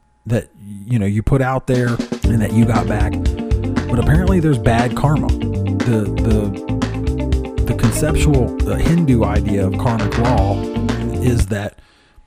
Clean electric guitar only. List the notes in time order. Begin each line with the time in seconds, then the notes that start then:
2.24 G3
2.50 muted clean electric guitar stroke
2.62 A#3
2.88 A#3
3.00 muted clean electric guitar stroke
3.13 C4
3.39 A#3
3.52 muted clean electric guitar stroke
3.64 C4
3.77 muted clean electric guitar stroke
3.89 D4
4.02 F4
4.27 G3
4.53 muted clean electric guitar stroke
4.66 A#3
4.91 A#3
5.04 muted clean electric guitar stroke
5.17 C4
5.42 A#3
5.54 muted clean electric guitar stroke
5.67 C4
5.93 D4
6.06 muted clean electric guitar stroke
6.18 C4
6.31 A3
6.56 muted clean electric guitar stroke
6.69 C4
6.94 C4
7.07 muted clean electric guitar stroke
7.20 D4
7.45 C4
7.58 muted clean electric guitar stroke
7.71 D4
7.83 muted clean electric guitar stroke
7.96 D#4
8.09 G4
8.34 D4
8.60 muted clean electric guitar stroke
8.72 C4
8.98 C4
9.10 muted clean electric guitar stroke
9.23 D4
9.48 A3
9.61 muted clean electric guitar stroke
9.74 C4
9.99 D4
10.12 muted clean electric guitar stroke
10.25 C4
10.37 G3
10.63 muted clean electric guitar stroke
10.76 A#3
11.01 A#3
11.14 muted clean electric guitar stroke
11.27 C4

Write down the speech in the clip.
that you know you put out there and that you got back. But apparently there's bad karma. The the the conceptual uh, Hindu idea of karmic law is that